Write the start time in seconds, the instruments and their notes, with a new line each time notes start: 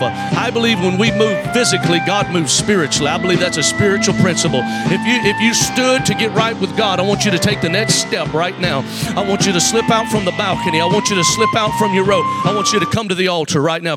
Already playing: fingered electric bass G2, distorted electric guitar C3 G3 C4, flute G5
0.12 distorted electric guitar G3 C4
0.29 fingered electric bass G2, distorted electric guitar C3 G3, snare, open hi-hat, maracas
0.33 distorted electric guitar C4
0.68 flute G5, maracas
0.75 flute A5
0.83 flute G5
0.88 muted distorted electric guitar stroke
1.06 fingered electric bass C2, flute D5, kick, open hi-hat, maracas
1.26 distorted electric guitar G3 C4
1.43 distorted electric guitar C3 G3 C4, flute F5, kick, maracas
1.63 muted distorted electric guitar stroke
1.81 distorted electric guitar C3 G3 C4, flute G5, snare, open hi-hat, maracas
2.19 fingered electric bass A#1, distorted electric guitar C3 G3 C4, kick, maracas
2.39 distorted electric guitar G3 C4
2.56 fingered electric bass A1, distorted electric guitar A2 E3 A3, flute E5, kick, open hi-hat, maracas
2.96 fingered electric bass E2, kick, maracas
3.13 distorted electric guitar E3 A3
3.33 fingered electric bass E2, distorted electric guitar A2 E3 A3, snare, open hi-hat, maracas
3.70 maracas
3.91 muted distorted electric guitar stroke
4.08 fingered electric bass A1, kick, open hi-hat, maracas
4.29 distorted electric guitar E3 A3
4.46 distorted electric guitar A2 E3 A3, flute G5, kick, maracas
4.67 muted distorted electric guitar stroke
4.84 distorted electric guitar A2 E3 A3, flute A5, snare, open hi-hat, maracas
5.22 fingered electric bass A1, distorted electric guitar A2 E3 A3, kick, maracas
5.41 distorted electric guitar E3 A3
5.59 fingered electric bass C2, distorted electric guitar C3 G3 C4, flute G5, kick, crash, maracas
5.81 snare
5.97 fingered electric bass G2, kick, maracas
6.17 distorted electric guitar G3 C4
6.35 fingered electric bass G2, distorted electric guitar C3 G3 C4, snare, open hi-hat, maracas
6.73 flute G5, maracas
6.93 muted distorted electric guitar stroke
7.12 fingered electric bass C2, flute D5, kick, open hi-hat, maracas
7.30 distorted electric guitar G3 C4
7.49 distorted electric guitar C3 G3 C4, flute E5, kick, maracas
7.70 muted distorted electric guitar stroke
7.86 distorted electric guitar C3 G3 C4, snare, open hi-hat, maracas
8.24 fingered electric bass C2, distorted electric guitar C3 G3 C4, kick, maracas
8.43 distorted electric guitar G3 C4
8.61 fingered electric bass A1, distorted electric guitar A2 E3 A3, kick, open hi-hat, maracas
8.84 snare
9.01 fingered electric bass E2, flute F5, kick, maracas
9.09 flute E5
9.17 distorted electric guitar E3 A3, flute F5
9.37 fingered electric bass E2, distorted electric guitar A2 E3 A3, flute G5, snare, open hi-hat, maracas
9.77 flute A5, maracas
9.95 muted distorted electric guitar stroke
10.14 fingered electric bass A1, flute E5, kick, open hi-hat, maracas
10.32 distorted electric guitar E3 A3
10.51 distorted electric guitar A2 E3 A3, flute A#5, kick, maracas
10.71 muted distorted electric guitar stroke
10.89 distorted electric guitar A2 E3 A3, flute C6, snare, open hi-hat, maracas
11.28 fingered electric bass A1, distorted electric guitar A2 E3 A3, kick, maracas
11.47 distorted electric guitar E3 A3
11.65 fingered electric bass C2, distorted electric guitar C3 G3 C4, flute A#5, kick, open hi-hat, maracas
12.03 fingered electric bass G2, flute C6, kick, maracas
12.23 distorted electric guitar G3 C4
12.41 fingered electric bass G2, distorted electric guitar C3 G3 C4, flute D6, snare, open hi-hat, maracas
12.80 maracas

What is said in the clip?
Uh, I believe when we move physically, God moves spiritually. I believe that's a spiritual principle. If you, if you stood to get right with God, I want you to take the next step right now. I want you to slip out from the balcony. I want you to slip out from your row. I want you to come to the altar right now.